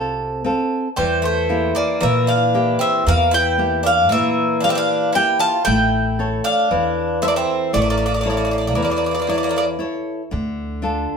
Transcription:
0.00 0.51 C2 medium
0.00 0.42 C3 medium
0.00 0.42 A3 medium
0.00 0.43 C4 soft
0.00 0.43 F4 soft
0.00 0.45 A4 medium
0.44 0.87 C4 medium
0.44 0.87 F4 soft
0.44 0.88 A4 medium
0.96 1.71 E2 medium
0.96 1.99 E3 medium
0.96 1.21 G3 medium
0.96 1.22 C5 medium
1.22 1.72 A3 medium
1.22 1.79 C5 medium
1.49 2.33 A#3 soft
1.49 2.33 E4 medium
1.49 2.34 G4 medium
1.75 1.99 A#3 medium
1.75 2.03 D5 medium
2.01 2.75 A#2 loud
2.01 3.03 E3 medium
2.01 2.26 A#3 medium
2.01 2.27 E5 medium
2.27 2.76 D4 medium
2.27 2.81 F5 medium
2.54 3.38 A#3 medium
2.54 3.38 E4 soft
2.54 3.38 G4 medium
2.79 3.04 C4 medium
2.79 3.08 E5 medium
3.07 4.11 E2 loud
3.07 4.08 E3 medium
3.07 3.31 A#3 medium
3.07 3.34 F5 medium
3.31 3.80 E4 medium
3.31 3.82 G5 medium
3.57 4.41 A#3 soft
3.57 4.42 E4 soft
3.57 4.42 G4 medium
3.83 4.08 D4 medium
3.83 4.10 F5 medium
4.09 5.20 A#2 medium
4.09 5.12 E3 medium
4.09 4.58 A#3 medium
4.09 4.64 E5 medium
4.61 5.14 A#3 soft
4.61 4.68 D4 medium
4.61 4.70 F5 medium
4.65 5.15 G4 medium
4.69 4.76 C4 medium
4.69 4.77 E5 medium
4.75 5.11 D4 medium
4.75 5.15 F5 medium
5.13 5.56 A#3 medium
5.13 5.38 E4 medium
5.13 5.57 E4 soft
5.13 5.57 G4 medium
5.13 5.39 G5 medium
5.39 5.64 F4 medium
5.39 5.64 A5 loud
5.65 6.39 A1 medium
5.65 6.67 A3 medium
5.65 6.40 E4 medium
5.65 6.40 G5 loud
6.19 7.02 A4 soft
6.19 7.02 C#5 medium
6.44 7.18 D4 medium
6.44 7.18 F5 medium
6.71 7.43 E2 medium
6.71 7.71 E3 medium
7.22 7.27 C4 medium
7.22 8.05 E4 medium
7.22 8.05 A4 soft
7.22 7.28 E5 medium
7.22 8.06 E5 medium
7.28 7.35 A#3 medium
7.28 7.36 D5 medium
7.36 7.72 C4 medium
7.36 7.74 E5 medium
7.73 8.78 A1 medium
7.73 8.74 A3 medium
7.73 7.82 A3 medium
7.73 7.81 D5 medium
7.82 7.89 A#3 soft
7.82 7.89 D5 medium
7.90 7.97 A#3 soft
7.90 7.96 D5 medium
7.97 8.05 A#3 soft
7.97 8.04 D5 medium
8.06 8.13 A#3 medium
8.06 8.12 D5 medium
8.14 8.20 A#3 soft
8.14 8.20 D5 medium
8.21 8.29 A#3 medium
8.21 8.28 D5 medium
8.25 9.08 E4 soft
8.25 9.08 A4 soft
8.25 9.09 C#5 medium
8.30 8.36 A#3 soft
8.30 8.36 D5 soft
8.37 8.44 A#3 soft
8.37 8.43 D5 medium
8.45 8.52 A#3 soft
8.45 8.50 D5 soft
8.51 8.59 A#3 soft
8.51 8.57 D5 medium
8.58 8.67 A#3 soft
8.58 8.65 D5 soft
8.67 8.74 A#3 soft
8.67 8.74 D5 medium
8.75 9.86 E2 medium
8.75 9.77 E3 medium
8.75 8.81 A#3 soft
8.75 8.82 D5 soft
8.83 8.89 A#3 soft
8.83 8.90 D5 soft
8.90 8.95 A#3 soft
8.90 8.96 D5 soft
8.97 9.03 A#3 soft
8.97 9.04 D5 soft
9.04 9.10 A#3 soft
9.04 9.12 D5 soft
9.11 9.18 A#3 soft
9.11 9.20 D5 medium
9.19 9.26 A#3 soft
9.19 9.28 D5 soft
9.27 9.33 A#3 soft
9.27 9.78 E4 soft
9.27 9.78 A4 soft
9.27 9.79 C#5 soft
9.27 9.35 D5 medium
9.34 9.41 A#3 soft
9.34 9.43 D5 medium
9.43 9.48 A#3 soft
9.43 9.49 D5 medium
9.49 9.55 A#3 soft
9.49 9.56 D5 medium
9.56 9.64 A#3 soft
9.56 9.65 D5 medium
9.79 10.21 E4 soft
9.79 10.21 A4 soft
9.79 10.22 C#5 medium
10.31 11.05 D2 medium
10.31 11.16 D3 medium
10.82 11.16 D4 soft
10.82 11.16 F4 soft
10.82 11.16 A4 medium

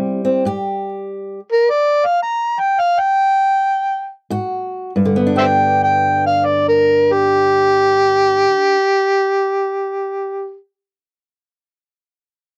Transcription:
0.00 0.40 C3 medium
0.00 1.39 G3 medium
0.00 0.23 C4 medium
0.00 0.45 E4 medium
0.00 0.25 G4 loud
0.25 0.43 C4 medium
0.45 0.89 G2 medium
0.45 1.39 G4 medium
1.52 1.71 A#4 medium
1.70 2.07 D5 medium
2.06 2.22 F5 medium
2.23 2.61 A#5 medium
2.60 2.81 G5 medium
2.80 3.01 F5 medium
2.99 4.10 G5 loud
4.30 4.89 G#2 medium
4.30 4.92 F#4 medium
4.96 8.46 G2 medium
5.05 8.55 D3 medium
5.16 8.66 B3 medium
5.27 8.77 D4 medium
5.36 8.86 G4 medium
5.36 5.46 C5 medium
5.36 5.44 E5 medium
5.36 5.80 G5 loud
5.83 6.25 G5 medium
6.26 6.47 F5 medium
6.45 6.67 D5 medium
6.68 7.14 A#4 medium
7.13 10.56 G4 loud

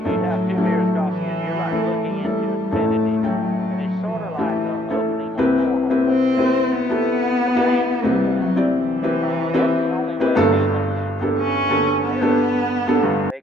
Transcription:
0.05 2.68 A1 soft
0.05 2.68 A2 medium
0.05 1.03 F#3 medium
0.05 0.53 A3 medium
0.05 0.53 C#4 medium
0.05 0.53 E4 medium
0.05 0.53 A4 medium
0.56 1.64 A3 medium
0.56 1.64 C#4 medium
0.56 1.65 E4 medium
0.56 0.63 G4 medium
0.65 1.68 A4 medium
1.08 2.03 E3 medium
1.71 2.19 A3 medium
1.71 2.19 C#4 medium
1.71 2.20 E4 medium
1.71 2.20 A4 medium
2.07 2.76 G3 medium
2.23 2.68 A3 medium
2.23 2.68 C#4 soft
2.23 2.69 E4 soft
2.23 2.69 A4 medium
2.71 5.34 A1 medium
2.71 5.34 A2 soft
2.71 3.19 A3 medium
2.71 3.27 A3 medium
2.71 3.20 C#4 medium
2.71 3.20 E4 soft
2.71 3.20 A4 medium
3.23 3.39 F#3 medium
3.23 4.30 A3 medium
3.23 4.31 C#4 medium
3.23 4.31 E4 medium
3.23 4.31 G5 medium
3.41 4.09 F#3 medium
4.07 5.06 E3 medium
4.38 4.86 A3 medium
4.38 4.86 C#4 medium
4.38 4.86 E4 medium
4.38 4.86 G4 medium
4.90 5.35 A3 medium
4.90 5.35 C#4 medium
4.90 5.35 E4 medium
4.90 5.35 A4 medium
5.38 8.00 C2 medium
5.38 8.00 C3 medium
5.38 5.86 C4 medium
5.38 5.86 E4 medium
5.38 5.86 G4 medium
5.38 5.86 B4 medium
5.90 6.35 C4 medium
5.90 6.35 E4 medium
5.90 6.35 G4 medium
5.90 6.35 B4 medium
6.06 6.74 C4 medium
6.37 6.85 C4 medium
6.37 6.86 E4 medium
6.37 6.86 G4 medium
6.37 6.86 B4 medium
6.72 8.08 B3 medium
6.89 7.51 B3 medium
6.89 7.51 E4 medium
6.89 7.51 G4 medium
6.89 7.52 A4 medium
7.55 8.00 B3 medium
7.55 8.01 E4 medium
7.55 8.01 G4 medium
7.55 8.01 B4 medium
8.03 10.33 C2 soft
8.03 10.33 C3 medium
8.03 8.38 G3 medium
8.03 8.52 C4 medium
8.03 8.52 E4 medium
8.03 8.52 G4 medium
8.03 8.52 B4 medium
8.40 8.54 F#3 medium
8.56 9.01 C4 medium
8.56 9.01 E4 medium
8.56 9.01 G4 medium
8.56 9.01 D5 medium
8.73 10.34 E3 medium
9.03 9.51 C4 medium
9.03 9.52 E4 medium
9.03 9.52 G4 medium
9.03 9.52 B4 medium
9.54 10.16 C4 medium
9.54 10.16 E4 medium
9.54 10.16 G4 medium
9.54 10.17 B4 medium
10.20 10.36 C4 medium
10.20 10.36 E4 medium
10.20 10.34 G4 medium
10.20 10.36 B4 medium
10.35 12.99 G1 medium
10.35 12.99 G2 medium
10.35 11.15 B3 medium
10.35 11.15 D4 medium
10.35 11.15 G4 medium
10.35 11.15 A4 loud
11.21 11.66 B3 medium
11.21 11.66 D4 medium
11.21 11.67 G4 medium
11.21 11.67 A4 medium
11.37 11.99 C#4 medium
11.69 12.18 D3 medium
11.69 12.17 B3 medium
11.69 12.18 G4 medium
11.69 12.18 A4 medium
12.03 13.30 B3 medium
12.21 12.83 B3 medium
12.21 12.83 D4 medium
12.21 12.83 G4 medium
12.21 12.84 A4 medium
12.87 13.30 B3 medium
12.87 13.30 D4 medium
12.87 13.30 G4 medium
12.87 13.30 A4 medium
13.03 13.30 G1 medium
13.03 13.30 G2 medium

